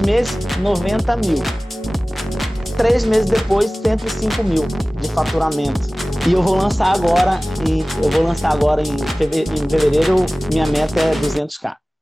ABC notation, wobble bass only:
X:1
M:4/4
L:1/16
Q:"Swing 16ths" 1/4=126
K:F#m
V:1 name="Wobble bass" clef=bass
F,,, F,,,4 F,,,4 A,,,2 A,,,2 z2 G,,, | F,,, F,,,4 E,,, F,,,2 E,,,2 E,,,4 z2 | F,,, F,,,4 F,,,4 A,,,2 A,,,2 z2 G,,, | F,,, F,,,4 E,,, F,,,4 F,,,2 F,,,3 F,,, |
F,,, F,,,4 F,,,4 A,,,2 A,,,2 z2 G,,, | F,,, F,,,4 E,,, F,,,2 E,,,3 A,,,3 F,,,2 |]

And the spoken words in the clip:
meses, 90 mil. Três meses depois, 105 mil de faturamento. E eu vou lançar agora, em, eu vou lançar agora em fevereiro, em fevereiro, minha meta é 200k.